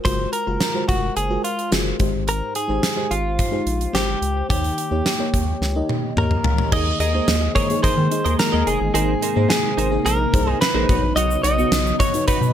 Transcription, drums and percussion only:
0.05 kick loud
0.05 closed hi-hat medium
0.33 closed hi-hat medium
0.61 snare medium
0.61 closed hi-hat medium
0.89 kick medium
0.89 closed hi-hat medium
1.17 closed hi-hat medium
1.45 closed hi-hat medium
1.59 closed hi-hat soft
1.72 snare loud
1.72 closed hi-hat medium
2.00 kick medium
2.00 closed hi-hat medium
2.28 closed hi-hat medium
2.55 closed hi-hat medium
2.83 snare medium
2.83 closed hi-hat medium
3.11 closed hi-hat medium
3.39 kick medium
3.39 closed hi-hat medium
3.67 closed hi-hat medium
3.81 closed hi-hat soft
3.95 snare loud
3.95 closed hi-hat medium
4.22 closed hi-hat medium
4.50 kick loud
4.50 closed hi-hat medium
4.64 closed hi-hat medium
4.78 closed hi-hat medium
5.06 snare loud
5.06 closed hi-hat medium
5.34 kick medium
5.34 closed hi-hat medium
5.62 snare soft
5.89 high tom medium
6.17 mid tom medium
6.31 mid tom medium
6.44 floor tom medium
6.58 floor tom medium
6.72 kick loud
6.72 crash medium
7.00 closed hi-hat medium
7.28 snare loud
7.28 closed hi-hat medium
7.56 kick medium
7.56 closed hi-hat medium
7.70 closed hi-hat soft
7.84 kick medium
7.84 closed hi-hat medium
8.12 closed hi-hat medium
8.26 closed hi-hat soft
8.39 snare loud
8.39 closed hi-hat medium
8.67 closed hi-hat medium
8.95 closed hi-hat medium
9.22 closed hi-hat medium
9.50 snare loud
9.50 closed hi-hat medium
9.78 closed hi-hat medium
10.06 closed hi-hat medium
10.34 kick medium
10.34 closed hi-hat medium
10.61 snare loud
10.61 closed hi-hat medium
10.89 kick loud
10.89 closed hi-hat medium
11.16 closed hi-hat medium
11.16 shaker medium
11.31 shaker medium
11.44 closed hi-hat medium
11.44 shaker soft
11.59 shaker soft
11.72 snare loud
11.72 closed hi-hat medium
11.72 shaker medium
11.86 shaker soft
12.00 kick medium
12.00 closed hi-hat medium
12.00 shaker soft
12.14 closed hi-hat soft
12.14 shaker soft
12.28 kick medium
12.28 closed hi-hat medium
12.28 shaker medium
12.43 shaker soft

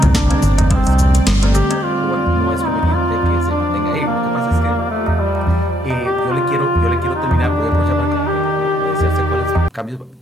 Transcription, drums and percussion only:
0.02 closed hi-hat soft
0.02 low conga medium
0.02 tabla ge medium
0.02 cabasa soft
0.14 kick loud
0.14 snare loud
0.14 closed hi-hat medium
0.30 closed hi-hat soft
0.30 tabla tin medium
0.43 low conga medium
0.43 cabasa medium
0.58 closed hi-hat soft
0.58 tabla na medium
0.58 tabla ge loud
0.58 cabasa soft
0.71 kick loud
0.71 closed hi-hat medium
0.71 cabasa soft
0.86 closed hi-hat soft
0.86 tabla na medium
0.98 tabla tin medium
0.98 tabla ge medium
0.98 cabasa medium
1.15 closed hi-hat soft
1.15 tabla na soft
1.15 cabasa soft
1.27 snare loud
1.27 closed hi-hat medium
1.27 cabasa soft
1.42 closed hi-hat soft
1.42 tabla na medium
1.55 cabasa medium
1.70 closed hi-hat soft
1.70 tabla na medium
1.70 tabla tin soft
1.70 cabasa soft
2.11 tabla tin soft
2.26 tabla ge medium
2.54 tabla tin soft
2.83 tabla na medium
2.83 tabla ge medium
3.22 tabla na soft
3.22 tabla ge medium
3.51 tabla tin medium
3.95 tabla na soft
4.35 tabla tin soft
4.51 tabla ge medium
4.79 tabla tin soft
5.06 tabla na medium
5.06 tabla ge medium
5.35 tabla na medium
5.47 tabla tin soft
5.47 tabla ge medium
5.62 tabla na soft
5.90 tabla na medium
6.18 tabla na medium
6.18 tabla tin soft
6.59 tabla tin soft
6.75 tabla ge medium
7.03 tabla tin soft
7.31 tabla na medium
7.31 tabla ge medium
7.71 tabla na soft
7.71 tabla ge medium
7.99 tabla tin medium
8.44 tabla na medium
8.84 tabla tin soft
9.00 tabla ge medium
9.28 tabla tin soft
9.55 tabla na medium
9.55 tabla ge medium

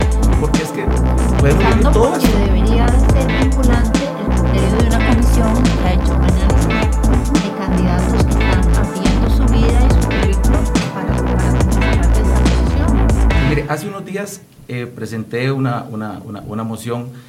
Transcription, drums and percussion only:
0.02 kick loud
0.02 closed hi-hat medium
0.12 closed hi-hat medium
0.23 shaker medium
0.33 kick medium
0.33 open hi-hat medium
0.44 shaker soft
0.54 snare loud
0.54 closed hi-hat medium
0.97 closed hi-hat medium
1.18 open hi-hat loud
1.29 closed hi-hat medium
1.39 kick loud
1.39 closed hi-hat medium
1.50 shaker medium
1.72 kick loud
1.72 closed hi-hat medium
1.82 closed hi-hat medium
1.93 shaker medium
2.03 open hi-hat medium
2.14 shaker medium
2.24 snare loud
2.24 closed hi-hat medium
2.46 kick medium
2.67 closed hi-hat medium
2.88 kick loud
2.88 open hi-hat medium
2.99 closed hi-hat medium
3.09 kick loud
3.09 closed hi-hat medium
3.21 shaker medium
3.42 kick loud
3.42 closed hi-hat medium
3.52 closed hi-hat medium
3.63 shaker medium
3.73 kick medium
3.73 open hi-hat medium
3.85 shaker medium
3.94 snare loud
3.94 closed hi-hat medium
4.37 closed hi-hat medium
4.58 open hi-hat medium
4.70 closed hi-hat medium
4.80 kick loud
4.80 closed hi-hat medium
4.91 shaker medium
5.12 kick loud
5.12 closed hi-hat medium
5.22 closed hi-hat medium
5.33 shaker medium
5.43 open hi-hat medium
5.55 shaker medium
5.65 snare loud
5.65 closed hi-hat medium
5.86 kick medium
6.07 closed hi-hat medium
6.29 kick loud
6.29 open hi-hat medium
6.40 closed hi-hat medium
6.50 kick loud
6.50 closed hi-hat medium
6.61 shaker medium
6.82 kick loud
6.82 closed hi-hat soft
6.92 closed hi-hat medium
7.04 shaker medium
7.14 kick medium
7.14 open hi-hat medium
7.25 shaker medium
7.35 snare loud
7.35 closed hi-hat medium
7.77 closed hi-hat medium
7.99 open hi-hat medium
8.10 closed hi-hat medium
8.20 kick loud
8.20 closed hi-hat medium
8.31 shaker medium
8.53 kick loud
8.53 closed hi-hat soft
8.63 closed hi-hat medium
8.74 shaker medium
8.84 open hi-hat medium
8.95 shaker medium
9.05 snare loud
9.05 closed hi-hat medium
9.26 kick medium
9.48 closed hi-hat medium
9.69 kick loud
9.69 open hi-hat medium
9.80 closed hi-hat medium
9.90 kick loud
9.90 closed hi-hat medium
10.02 shaker medium
10.23 kick loud
10.23 closed hi-hat soft
10.33 closed hi-hat medium
10.44 shaker medium
10.54 kick medium
10.54 open hi-hat medium
10.65 shaker medium
10.75 snare loud
10.75 closed hi-hat medium
11.18 closed hi-hat medium
11.39 open hi-hat loud
11.50 closed hi-hat medium
11.60 kick loud
11.60 closed hi-hat medium
11.72 shaker medium
11.93 kick loud
11.93 closed hi-hat medium
12.03 closed hi-hat medium
12.14 shaker medium
12.24 open hi-hat medium
12.36 shaker medium
12.46 snare loud
12.46 closed hi-hat medium
12.67 kick medium
12.88 closed hi-hat medium
13.09 kick loud
13.09 open hi-hat medium
13.21 closed hi-hat medium
13.31 kick loud

